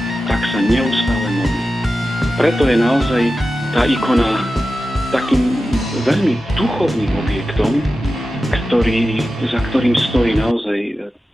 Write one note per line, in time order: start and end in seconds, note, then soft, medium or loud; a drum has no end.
0.00 0.67 A#2 medium
0.00 0.52 F3 loud
0.00 0.48 A#3 loud
0.00 0.12 A5 loud
0.10 0.15 A#5 loud
0.28 0.56 A#5 loud
0.28 kick loud
0.28 open hi-hat medium
0.49 0.69 F3 medium
0.49 0.70 A#3 medium
0.57 0.86 A5 loud
0.68 1.06 A#2 medium
0.68 0.91 F3 medium
0.68 0.88 A#3 medium
0.68 kick loud
0.68 snare loud
0.68 open hi-hat medium
0.86 1.09 A#3 medium
0.86 1.27 A#5 loud
0.92 1.07 F3 medium
1.07 1.44 A#2 loud
1.07 1.28 F3 medium
1.07 1.26 A#3 loud
1.07 kick loud
1.07 open hi-hat medium
1.27 1.46 F3 medium
1.27 1.48 A#3 medium
1.27 1.44 A5 loud
1.44 2.21 A#2 medium
1.44 2.06 F3 loud
1.44 1.84 A#5 loud
1.44 kick loud
1.44 snare loud
1.44 open hi-hat medium
1.49 2.03 A#3 loud
1.84 2.43 F5 loud
1.84 kick loud
1.84 open hi-hat medium
2.04 2.23 F3 medium
2.04 2.25 A#3 medium
2.22 2.61 A#2 medium
2.22 2.44 F3 medium
2.22 kick loud
2.22 snare loud
2.22 open hi-hat medium
2.27 2.41 A#3 medium
2.42 2.63 F3 medium
2.42 2.61 A#3 medium
2.42 3.01 F#5 loud
2.62 3.01 D2 loud
2.62 2.84 A2 loud
2.62 2.80 D3 loud
2.62 kick loud
2.62 open hi-hat medium
2.81 3.03 A2 medium
2.81 3.03 D3 medium
3.01 3.78 D2 loud
3.01 3.61 A2 loud
3.01 3.22 E5 loud
3.01 kick loud
3.01 snare loud
3.01 open hi-hat medium
3.05 3.58 D3 loud
3.19 3.40 A5 loud
3.37 3.97 F#5 loud
3.37 kick loud
3.37 open hi-hat medium
3.59 3.79 A2 medium
3.59 3.81 D3 medium
3.78 3.97 D2 medium
3.78 3.98 A2 medium
3.78 3.97 D3 medium
3.78 kick loud
3.78 snare loud
3.78 open hi-hat medium
3.97 4.16 G3 medium
3.97 4.18 C4 medium
3.97 5.29 E5 medium
4.01 4.14 C3 medium
4.16 4.53 C3 loud
4.16 4.38 G3 loud
4.16 4.34 C4 loud
4.16 kick loud
4.16 open hi-hat medium
4.36 4.55 G3 medium
4.36 4.56 C4 medium
4.54 5.31 C3 medium
4.54 5.15 G3 loud
4.54 5.12 C4 loud
4.54 kick loud
4.54 snare loud
4.54 open hi-hat medium
4.95 kick loud
4.95 open hi-hat medium
5.13 5.33 G3 medium
5.13 5.33 C4 medium
5.32 5.70 C3 medium
5.32 5.53 G3 medium
5.32 5.50 C4 medium
5.32 kick loud
5.32 snare loud
5.32 open hi-hat medium
5.51 5.71 G3 medium
5.51 5.70 C4 medium
5.71 5.81 D2 loud
5.71 5.81 A2 loud
5.71 kick loud
5.71 crash loud
5.71 crash medium
5.82 5.98 D2 medium
5.82 5.98 A2 medium
6.10 6.26 D2 medium
6.10 6.27 A2 medium
6.10 snare loud
6.10 crash medium
6.48 6.68 A2 loud
6.48 6.68 E3 loud
6.48 6.68 A3 loud
6.48 kick loud
6.48 crash medium
6.68 6.84 D2 medium
6.68 6.84 A2 medium
6.88 snare loud
6.88 crash medium
6.98 7.07 D2 medium
6.98 7.07 A2 medium
7.07 7.26 E2 loud
7.07 7.26 B2 loud
7.07 7.27 E3 loud
7.07 kick loud
7.26 7.35 D2 loud
7.26 7.36 A2 loud
7.26 kick loud
7.26 crash medium
7.37 7.52 D2 medium
7.37 7.52 A2 medium
7.56 7.66 E2 medium
7.56 7.66 B2 loud
7.56 kick loud
7.64 muted distorted electric guitar stroke medium
7.64 snare loud
7.64 crash medium
7.83 7.93 G2 loud
7.83 7.93 D3 loud
7.83 kick loud
7.93 8.02 D2 medium
7.93 8.03 A2 medium
8.03 8.11 F#2 loud
8.03 8.12 C#3 loud
8.03 kick loud
8.03 crash medium
8.12 8.31 C3 loud
8.12 8.32 G3 loud
8.12 8.32 C4 loud
8.32 8.48 D2 medium
8.32 8.48 A2 medium
8.43 snare loud
8.43 crash medium
8.51 8.60 A2 loud
8.51 8.61 E3 loud
8.51 kick loud
8.60 8.70 B2 loud
8.60 8.71 F#3 loud
8.70 muted distorted electric guitar stroke medium
8.80 8.88 D2 loud
8.80 8.89 A2 loud
8.80 kick loud
8.80 crash medium
8.90 9.06 D2 medium
8.90 9.06 A2 medium
9.18 9.34 D2 medium
9.18 9.35 A2 medium
9.18 snare loud
9.18 crash medium
9.57 9.75 A2 loud
9.57 9.76 E3 loud
9.57 9.77 A3 loud
9.57 kick loud
9.57 crash medium
9.76 9.92 D2 medium
9.76 9.92 A2 medium
9.97 snare loud
9.97 crash medium
10.05 10.14 D2 medium
10.05 10.14 A2 medium
10.14 10.34 E2 loud
10.14 10.34 B2 loud
10.14 10.34 E3 loud
10.14 kick loud
10.34 10.43 D2 loud
10.34 10.43 A2 loud
10.34 kick loud
10.34 crash medium
10.44 10.51 D2 medium
10.44 10.51 A2 medium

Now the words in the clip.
tak sa neustále modlil. Preto je naozaj tá ikona takým veľmi duchovným objektom, ktorý, za ktorým stojí naozaj